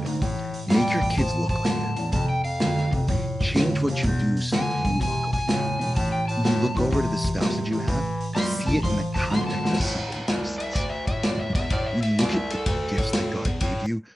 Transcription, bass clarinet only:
0.06 G#2
0.22 A2
0.70 G3
1.18 F3
1.49 F3
1.65 D3
1.97 E2
2.13 F2
2.44 F2
2.61 F2
2.93 F2
3.09 A2
3.57 A2
3.89 D#2
4.04 E2
4.53 D3
5.01 C3
5.49 A2
5.80 A2
5.96 A2
6.28 A2
6.44 A2
6.77 A2
6.93 C3
7.40 C3
7.72 C3
7.88 E3
8.35 G3
8.84 F3
9.16 F3
9.31 D3
9.62 D3
9.80 A2
10.11 A2
10.27 C2
10.75 D2
11.07 A2
11.55 E2
11.71 A2
12.18 C2
12.66 D2
12.98 A2
13.45 E2
13.61 A2

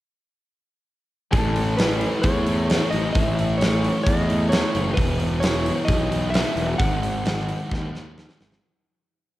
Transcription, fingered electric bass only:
1.33 A1
2.24 E2
2.93 A1
3.16 A1
4.07 E2
4.75 F#1
4.98 E1
5.89 B1
6.55 E1
6.80 G#1
7.72 D#2
8.40 G#1

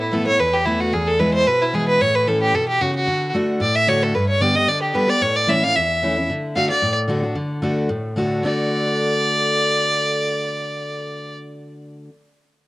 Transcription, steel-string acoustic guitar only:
Already playing: A2
0.11 E3 A3 B3 E4
0.27 B3 E4
0.39 E2
0.66 E3 A3 B3 E4
0.93 E2
1.19 E3 G#3 B3 E4
1.47 B2
1.73 E3 G#3 B3 E4
2.01 A2
2.27 E3 A3 C#4 E4
2.54 B2
2.81 C#3
3.07 D3
3.33 D3 A3 D4 F#4
3.60 A2
3.87 D3 A3 D4 F#4
4.15 G2
4.40 D3 G3 B3 G4
4.55 G4
4.68 D3
4.94 D3 G3 B3 G4
5.07 B3 G4
5.21 A2
5.47 E3 A3 C#4 E4
5.62 C#4 E4
5.76 E2
6.02 E3 A3 C#4 E4
6.16 C#4 E4
6.29 D3
6.55 D3 A3 D4 F#4
6.69 D4 F#4
6.82 A2
7.08 D3 A3 D4 F#4
7.22 D4 F#4
7.35 D3
7.62 D3 A3 D4 F#4
7.89 A2
8.16 D3 A3 D4 F#4
8.43 D3 A3 D4 F#4

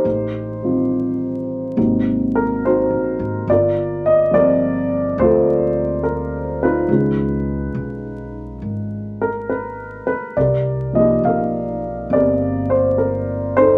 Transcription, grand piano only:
Already playing: D#4 G4 C5
0.63 D#3 G3 C4 F4
1.76 C3 F#3 A#3 D#4
2.35 A#4
2.65 D#4 F#4 C5
3.50 F4 A#4 D5
4.06 D#5
4.31 F3 G3 C4 D5
4.35 F4 A#4
5.19 F4 A4 C5
6.04 A#4
6.63 D#4 F4 B4
6.88 D#3 G#3 C#4
6.93 F4
9.21 A#4
9.49 B4
10.07 B4
10.37 G4 A#4 D5
10.93 F3 A#3 D#5
10.97 D#4 G4
11.25 A#4 F5
12.10 C4 G4 D5
12.14 A#4
12.70 C5
12.98 A#4
13.57 D#4 A4 C5

